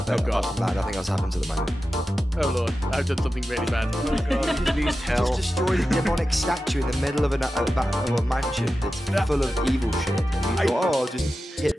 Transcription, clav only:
0.43 0.50 A#3 medium
0.43 0.50 C4 medium
0.43 0.50 D4 medium
0.43 0.50 F4 medium
0.43 0.50 A4 medium
0.82 0.87 A#3 medium
0.82 0.87 C4 medium
0.82 0.88 D4 medium
0.82 0.88 F4 medium
0.82 0.88 A4 loud
1.18 1.25 G3 medium
1.18 1.25 A#3 medium
1.18 1.25 D4 medium
1.18 1.25 F4 medium
1.18 1.25 A4 medium
1.57 1.62 G3 medium
1.57 1.62 A#3 medium
1.57 1.63 D4 medium
1.57 1.63 F4 medium
1.57 1.63 A#4 medium
1.93 2.00 G3 medium
1.93 2.00 A#3 medium
1.93 2.00 D4 medium
1.93 2.00 F4 medium
1.93 2.00 A4 medium
2.43 2.50 G3 medium
2.43 2.50 A#3 medium
2.43 2.50 D4 medium
2.43 2.50 F4 medium
2.43 2.50 A4 medium
2.82 2.88 G3 medium
2.82 2.88 A#3 medium
2.82 2.88 D4 medium
2.82 2.88 F4 medium
2.82 2.88 A4 loud
3.18 3.25 F3 medium
3.18 3.25 C4 medium
3.18 3.25 D4 medium
3.18 3.25 E4 medium
3.18 3.25 A4 medium
3.57 3.62 F3 medium
3.57 3.63 C4 medium
3.57 3.63 D4 medium
3.57 3.63 E4 medium
3.57 3.63 C5 medium
3.93 4.00 F3 medium
3.93 4.00 C4 medium
3.93 4.00 D4 medium
3.93 4.00 E4 medium
3.93 4.00 A4 medium
4.43 4.50 F3 medium
4.43 4.50 C4 medium
4.43 4.50 D4 medium
4.43 4.50 E4 medium
4.43 4.50 A4 medium
4.82 4.87 F3 medium
4.82 4.87 C4 medium
4.82 4.88 D4 medium
4.82 4.88 E4 medium
4.82 4.88 A4 loud
5.18 5.25 F#3 medium
5.18 5.25 C4 medium
5.18 5.25 D#4 medium
5.18 5.25 F4 medium
5.18 5.25 A4 medium
5.57 5.62 F#3 medium
5.57 5.62 C4 medium
5.57 5.63 D#4 medium
5.57 5.63 F4 medium
5.57 5.63 C5 medium
5.93 6.00 F#3 medium
5.93 6.00 C4 medium
5.93 6.00 D#4 medium
5.93 6.00 F4 medium
5.93 6.00 A4 loud
6.42 6.50 F#3 medium
6.42 6.50 C4 medium
6.42 6.50 D#4 medium
6.42 6.50 F4 medium
6.42 6.50 A4 medium
6.81 6.87 F#3 medium
6.81 6.87 C4 medium
6.81 6.87 D#4 medium
6.81 6.87 F4 medium
6.81 6.87 A4 loud
7.17 7.25 A#3 medium
7.17 7.25 C4 medium
7.17 7.25 D4 medium
7.17 7.25 F4 medium
7.17 7.25 A4 medium
7.56 7.62 A#3 medium
7.56 7.62 C4 medium
7.56 7.62 D4 medium
7.56 7.62 F4 medium
7.56 7.62 A#4 medium
7.93 8.00 A#3 medium
7.93 8.00 C4 medium
7.93 8.00 D4 medium
7.93 8.00 F4 medium
7.93 8.00 A4 loud
8.42 8.50 A#3 medium
8.42 8.50 C4 medium
8.42 8.50 D4 medium
8.42 8.50 F4 medium
8.42 8.50 A4 medium
8.82 8.87 A#3 medium
8.82 8.87 C4 medium
8.82 8.87 D4 medium
8.82 8.88 F4 medium
8.82 8.88 A4 loud
9.17 9.25 G3 medium
9.17 9.25 A#3 medium
9.17 9.25 D4 medium
9.17 9.25 F4 medium
9.17 9.25 A4 medium
9.56 9.62 G3 medium
9.56 9.62 A#3 medium
9.56 9.62 D4 medium
9.56 9.63 F4 medium
9.56 9.63 A#4 medium
9.93 10.00 G3 medium
9.93 10.00 A#3 medium
9.93 10.00 D4 medium
9.93 10.00 F4 medium
9.93 10.00 A4 loud
10.43 10.50 G3 medium
10.43 10.50 A#3 medium
10.43 10.50 D4 medium
10.43 10.50 F4 medium
10.43 10.50 A4 medium
10.82 10.88 G3 loud
10.82 10.88 A#3 medium
10.82 10.88 D4 medium
10.82 10.88 F4 medium
10.82 10.88 A4 loud
11.18 11.25 F3 medium
11.18 11.25 C4 medium
11.18 11.25 D4 medium
11.18 11.25 E4 medium
11.18 11.26 A4 medium
11.57 11.63 F3 medium
11.57 11.63 C4 medium
11.57 11.63 D4 medium
11.57 11.63 E4 medium
11.57 11.63 C5 medium

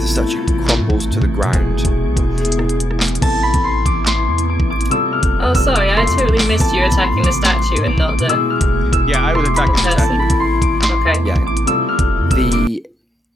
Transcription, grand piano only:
0.00 0.10 C3 loud
0.00 0.11 B3 medium
0.00 0.11 E4 medium
0.00 0.12 A4 loud
0.15 0.87 C3 medium
0.15 0.87 B3 medium
0.15 0.88 E4 medium
0.15 0.88 A4 medium
1.52 1.79 B2 medium
1.52 1.80 G#3 medium
1.52 1.80 E4 medium
1.52 1.81 G#4 loud
1.84 2.11 B2 medium
1.84 2.12 G#3 medium
1.84 2.12 E4 medium
1.84 2.12 G#4 medium
2.15 2.52 B2 medium
2.15 2.52 G#3 medium
2.15 2.53 E4 medium
2.15 2.53 G#4 medium
2.58 3.12 B2 medium
2.58 3.12 G#3 medium
2.58 3.13 E4 medium
2.58 3.13 G#4 medium
3.21 3.48 C3 loud
3.21 3.49 B3 medium
3.21 3.49 E4 medium
3.21 3.50 A4 loud
3.53 4.25 C3 medium
3.53 4.25 B3 medium
3.53 4.26 E4 medium
3.53 4.26 A4 medium
4.90 5.17 C3 medium
4.90 5.18 G3 medium
4.90 5.18 F4 medium
4.90 5.19 A4 loud
5.22 5.49 C3 medium
5.22 5.50 G3 medium
5.22 5.50 F4 medium
5.22 5.50 A4 medium
5.53 5.90 C3 medium
5.53 5.90 G3 medium
5.53 5.91 F4 medium
5.53 5.91 A4 medium
5.96 6.50 C3 medium
5.96 6.50 G3 medium
5.96 6.51 F4 medium
5.96 6.51 A4 medium
6.59 6.86 C3 loud
6.59 6.87 B3 loud
6.59 6.87 E4 medium
6.59 6.88 A4 loud
6.91 7.63 C3 medium
6.91 7.63 B3 medium
6.91 7.64 E4 medium
6.91 7.64 A4 medium
8.28 8.55 B2 loud
8.28 8.56 G#3 medium
8.28 8.56 E4 medium
8.28 8.57 G#4 loud
8.60 8.87 B2 medium
8.60 8.88 G#3 medium
8.60 8.88 E4 medium
8.60 8.88 G#4 medium
8.91 9.28 B2 medium
8.91 9.28 G#3 medium
8.91 9.29 E4 medium
8.91 9.29 G#4 medium
9.34 9.88 B2 medium
9.34 9.88 G#3 medium
9.34 9.89 E4 medium
9.34 9.89 G#4 medium
9.97 10.25 C3 loud
9.97 10.25 B3 medium
9.97 10.25 E4 medium
9.97 10.26 A4 loud
10.29 11.01 C3 medium
10.29 11.01 B3 medium
10.29 11.02 E4 medium
10.29 11.02 A4 medium
11.66 11.93 C3 loud
11.66 11.94 G3 medium
11.66 11.94 F4 medium
11.66 11.95 A4 loud
11.98 12.25 C3 medium
11.98 12.26 G3 medium
11.98 12.26 F4 medium
11.98 12.27 A4 medium
12.30 12.66 C3 medium
12.30 12.66 G3 medium
12.30 12.67 F4 medium
12.30 12.67 A4 medium

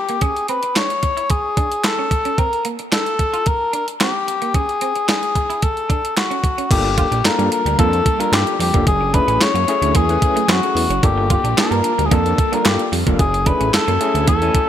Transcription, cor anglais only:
0.00 0.24 G4 medium
0.23 0.49 G#4 loud
0.49 0.78 B4 medium
0.77 1.32 C#5 loud
1.31 1.86 G#4 loud
1.85 2.40 A4 loud
2.39 2.66 A#4 loud
2.93 3.49 A4 medium
3.48 3.74 A#4 loud
3.75 3.87 A#4 medium
4.01 4.57 G4 medium
4.56 5.08 G#4 loud
5.09 5.65 G#4 medium
5.63 6.17 A4 medium
6.17 6.67 F#4 medium
6.71 6.96 G4 loud
6.99 7.27 G4 medium
7.25 7.52 A#4 loud
7.53 7.77 A#4 loud
7.79 8.22 A4 loud
8.21 8.35 A#4 loud
8.34 8.60 G4 medium
8.61 8.85 G4 medium
8.88 9.16 G#4 loud
9.14 9.44 B4 loud
9.42 9.98 C#5 loud
9.96 10.50 G#4 loud
10.51 11.06 F#4 medium
11.05 11.31 G4 loud
11.32 11.60 G4 medium
11.59 12.07 A#4 medium
12.06 12.15 G#4 medium
12.13 12.56 A4 loud
12.54 12.69 A#4 medium
12.67 12.93 G4 medium
13.20 13.49 G#4 loud
13.47 13.73 B4 loud
13.74 14.24 A4 medium
14.28 14.69 A4 loud

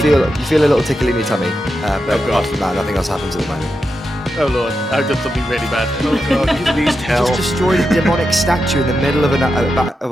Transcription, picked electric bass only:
0.00 0.11 A#1 medium
0.13 0.33 F2 medium
0.35 0.49 G#1 medium
0.55 0.70 G#1 medium
0.76 0.91 G#1 medium
1.01 1.15 B1 medium
1.21 1.36 G#2 medium
1.42 1.57 G#2 medium
1.64 1.79 D#2 medium
1.87 2.02 C#2 medium
2.09 2.23 C#2 medium
2.29 2.44 C#2 medium
2.52 2.66 C#2 medium
2.74 2.88 D2 medium
2.96 3.10 D#1 medium
3.16 3.31 D#1 medium
3.38 3.53 C#2 medium
3.60 3.74 G1 medium
3.83 3.97 G#1 medium
4.04 4.18 G#1 medium
4.25 4.40 A#1 medium
4.47 4.62 B1 medium
4.69 4.83 G#2 medium
4.91 5.05 G#2 medium
5.13 5.27 B1 medium
5.35 5.49 C#2 medium
5.57 5.71 C#2 medium
5.78 5.92 C#2 medium
5.99 6.13 C#2 medium
6.21 6.35 C#2 medium
6.44 6.57 D#1 medium
6.65 6.79 D#1 medium
6.86 7.00 C#2 medium
7.07 7.22 C#2 medium
7.29 7.47 F1 medium
7.51 7.69 F1 medium
7.74 7.91 F1 medium
7.95 8.12 F1 medium
8.17 8.34 F2 medium
8.39 8.56 F1 medium
8.61 8.78 F1 medium
8.82 8.99 D#1 medium
9.03 9.20 F1 medium
9.24 9.42 F1 medium
9.46 9.81 F1 medium

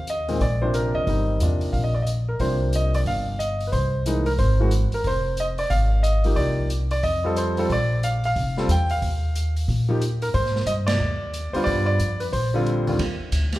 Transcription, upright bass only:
0.00 0.37 D#2 medium
0.40 0.90 A#1 medium
0.94 1.06 E2 medium
1.07 1.38 G1 medium
1.40 1.71 E2 medium
1.73 2.36 A#1 medium
2.39 3.02 C2 medium
3.06 3.69 G1 medium
3.73 4.35 C2 medium
4.38 4.89 G#1 medium
5.04 5.67 F1 medium
5.70 6.33 G#1 medium
6.36 7.00 C2 medium
7.03 7.66 F2 medium
7.69 8.32 A#1 medium
8.36 8.66 F1 medium
8.68 8.99 E2 medium
9.02 9.65 D#2 medium
9.68 10.31 A#2 medium
10.34 10.65 G#2 medium
10.66 10.97 G2 medium
11.00 11.50 D#2 medium
11.53 11.65 D2 medium
11.67 11.97 G2 medium
11.99 12.30 F2 medium
12.32 12.96 A#1 medium
12.99 13.18 D#2 medium
13.20 muted upright bass stroke soft
13.32 13.59 D2 medium

